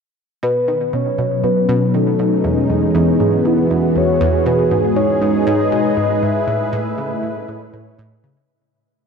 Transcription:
0.43 synth arpeggio sound B2, analog synth pad B2, soft synth lead B4
0.60 analog synth pad C#4
0.68 synth arpeggio sound D#3
0.76 analog synth pad F#3
0.93 synth arpeggio sound B2, soft synth lead C#5
1.18 synth arpeggio sound B2
1.34 analog synth pad D#4
1.44 synth arpeggio sound B2, soft synth lead B4
1.69 synth arpeggio sound B2
1.94 synth arpeggio sound D#3, soft synth lead A4
2.19 synth arpeggio sound B2
2.44 synth arpeggio sound E2, analog synth pad E3, soft synth lead G#4
2.49 analog synth pad B3
2.70 synth arpeggio sound E2
2.95 synth arpeggio sound E2
3.20 synth arpeggio sound G#2, soft synth lead G#4
3.35 analog synth pad F#4 G#4
3.45 synth arpeggio sound E2, soft synth lead E4
3.71 synth arpeggio sound E2
3.96 synth arpeggio sound E2, soft synth lead C#5
4.21 synth arpeggio sound E2
4.46 synth arpeggio sound B2, analog synth pad G#3, soft synth lead B4
4.70 synth arpeggio sound G#2, analog synth pad D#4
4.96 synth arpeggio sound G#2, analog synth pad B4, soft synth lead C#5
5.22 synth arpeggio sound G#2
5.47 synth arpeggio sound G#2, soft synth lead D#5
5.72 synth arpeggio sound B2
5.97 synth arpeggio sound G#2
6.23 synth arpeggio sound G#2, soft synth lead E5
6.48 synth arpeggio sound A2, analog synth pad A3
6.73 synth arpeggio sound A2
6.85 analog synth pad E4
6.98 synth arpeggio sound C#3
7.23 synth arpeggio sound A2
7.38 analog synth pad C#5
7.48 synth arpeggio sound A2
7.73 synth arpeggio sound A2
7.99 synth arpeggio sound A2
8.24 synth arpeggio sound C#3

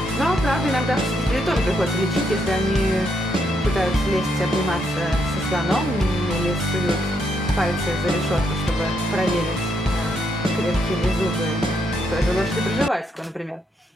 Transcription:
Already playing: overdriven electric guitar A3
0.08 picked electric bass A1, distorted electric guitar A2 E3 A3 C4 E4, lead electric guitar E5, open hi-hat
0.37 picked electric bass A1, distorted electric guitar A2 E3 A3 C4 E4, kick, open hi-hat
0.67 picked electric bass A1, distorted electric guitar A2 E3 A3 C4 E4, lead electric guitar F#5, open hi-hat
0.97 picked electric bass A1, distorted electric guitar A2 E3 A3 C4 E4, lead electric guitar E5, snare, open hi-hat
1.26 picked electric bass A1, distorted electric guitar A2 E3 A3 C4 E4, lead electric guitar D5, kick, open hi-hat
1.56 picked electric bass A1, distorted electric guitar A2 E3 A3 C4 E4, lead electric guitar E5, kick, open hi-hat
1.85 picked electric bass A1, distorted electric guitar A2 E3 A3 C4 E4, lead electric guitar F#5, open hi-hat
2.15 picked electric bass A1, distorted electric guitar A2 E3 A3 C4 E4, snare, open hi-hat
2.45 picked electric bass E1, distorted electric guitar A2 E3 A3 C4 E4, lead electric guitar G5, open hi-hat
2.75 picked electric bass A1, distorted electric guitar A2 E3 A3 C4 E4, kick, open hi-hat
3.04 picked electric bass A1, distorted electric guitar A2 E3 A3 C4 E4, lead electric guitar F#5, open hi-hat
3.34 picked electric bass E2, distorted electric guitar A2 E3 A3 C4 E4, lead electric guitar E5, snare, open hi-hat
3.63 picked electric bass C2, distorted electric guitar A2 E3 A3 C4 E4, lead electric guitar D5, kick, open hi-hat
3.93 picked electric bass D2, distorted electric guitar D3 G3 A3 D4, lead electric guitar C5, kick, open hi-hat
4.22 picked electric bass D2, distorted electric guitar D3 G3 A3 D4, lead electric guitar C5, open hi-hat
4.53 picked electric bass D2, distorted electric guitar D3 G3 A3 D4, snare, open hi-hat
4.82 picked electric bass D2, distorted electric guitar D3 G3 A3 D4, lead electric guitar E5, open hi-hat
5.11 picked electric bass D2, distorted electric guitar D3 G3 A3 D4, kick, open hi-hat
5.41 picked electric bass D2, distorted electric guitar D3 G3 A3 D4, lead electric guitar F#5, open hi-hat
5.70 picked electric bass D2, distorted electric guitar D3 G3 A3 D4, lead electric guitar E5, snare, open hi-hat
6.00 picked electric bass G1, distorted electric guitar G2 D3 G3 B3 D4, lead electric guitar D5, kick, open hi-hat
6.30 picked electric bass G1, distorted electric guitar G2 D3 G3 B3 D4, lead electric guitar E5, open hi-hat
6.60 picked electric bass G1, distorted electric guitar G2 D3 G3 B3 D4, lead electric guitar F#5, open hi-hat
6.89 picked electric bass G1, distorted electric guitar G2 D3 G3 B3 D4, snare, open hi-hat
7.18 picked electric bass D2, distorted electric guitar G2 D3 G3 B3 D4, lead electric guitar G5, open hi-hat
7.48 picked electric bass G1, distorted electric guitar G2 D3 G3 B3 D4, kick, open hi-hat
7.78 picked electric bass G1, distorted electric guitar G2 D3 G3 B3 D4, lead electric guitar F#5, open hi-hat
8.08 picked electric bass D2, distorted electric guitar G2 D3 G3 B3 D4, lead electric guitar E5, snare, open hi-hat
8.38 picked electric bass G1, distorted electric guitar G2 D3 G3 B3 D4, lead electric guitar D5, kick, open hi-hat
8.67 picked electric bass A1, distorted electric guitar A2 E3 A3 C4 E4, lead electric guitar C5, kick, crash
8.97 picked electric bass A1, distorted electric guitar A2 E3 A3 C4 E4, lead electric guitar C5, open hi-hat
9.27 picked electric bass A1, distorted electric guitar A2 E3 A3 C4 E4, snare, open hi-hat
9.56 picked electric bass A1, distorted electric guitar A2 E3 A3 C4 E4, lead electric guitar E5, open hi-hat
9.85 picked electric bass A1, distorted electric guitar A2 E3 A3 C4 E4, kick, open hi-hat
10.15 picked electric bass A1, distorted electric guitar A2 E3 A3 C4 E4, lead electric guitar F#5, open hi-hat
10.44 picked electric bass A1, distorted electric guitar A2 E3 A3 C4 E4, lead electric guitar E5, snare, open hi-hat
10.73 picked electric bass A1, distorted electric guitar A2 E3 A3 C4 E4, lead electric guitar D5, kick, open hi-hat
11.03 picked electric bass A1, distorted electric guitar A2 E3 A3 C4 E4, lead electric guitar E5, kick, open hi-hat
11.32 picked electric bass A1, distorted electric guitar A2 E3 A3 C4 E4, lead electric guitar G5, open hi-hat
11.62 picked electric bass A1, distorted electric guitar A2 E3 A3 C4 E4, snare, open hi-hat
11.91 picked electric bass E1, distorted electric guitar A2 E3 A3 C4 E4, lead electric guitar A5, open hi-hat
12.20 picked electric bass A1, distorted electric guitar A2 E3 A3 C4 E4, kick, open hi-hat
12.50 picked electric bass A1, distorted electric guitar A2 E3 A3 C4 E4, lead electric guitar F#5, open hi-hat
12.79 picked electric bass E2, distorted electric guitar A2 E3 A3 C4 E4, lead electric guitar E5, snare, open hi-hat

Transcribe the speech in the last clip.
Но, правда, иногда посетителей тоже приходится лечить, если они пытаются лезть, обниматься со слоном или суют пальцы за решетку, чтобы проверить, э, крепкие ли зубы у той же лошади Проживальского, например.